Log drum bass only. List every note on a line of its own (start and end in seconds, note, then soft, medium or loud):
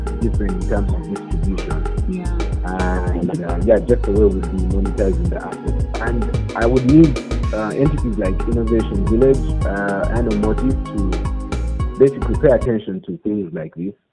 0.00 0.17 A#1 loud
0.22 0.33 G#1 medium
0.34 0.58 F1 loud
0.61 0.75 F1 loud
0.76 0.87 G#1 loud
1.31 1.66 F1 loud
1.71 2.08 F1 loud
2.25 2.74 G#1 loud
2.80 3.04 A#1 loud
3.49 3.85 G#1 loud
3.89 4.13 G#1 loud
4.16 4.54 B1 loud
4.58 4.69 A#1 medium
4.70 4.95 G#1 loud
4.98 5.11 G#1 medium
5.13 5.24 A#1 medium
5.67 6.03 G#1 loud
6.07 6.31 G#1 loud
6.34 6.48 G#2 loud
6.61 6.75 G#1 loud
6.89 7.02 A#1 loud
7.04 7.15 G#1 loud
7.31 7.42 G#1 medium
7.85 8.21 F1 loud
8.25 8.49 F1 loud
8.52 8.90 A#1 loud
8.95 9.06 G#1 medium
9.07 9.31 F1 loud
9.34 9.47 F1 loud
9.49 9.60 G#1 loud
10.04 10.39 F1 medium
10.43 10.81 F1 loud
10.98 11.47 G#1 loud
11.52 11.77 A#1 loud
12.22 12.57 G#1 loud
12.61 12.66 G#1 loud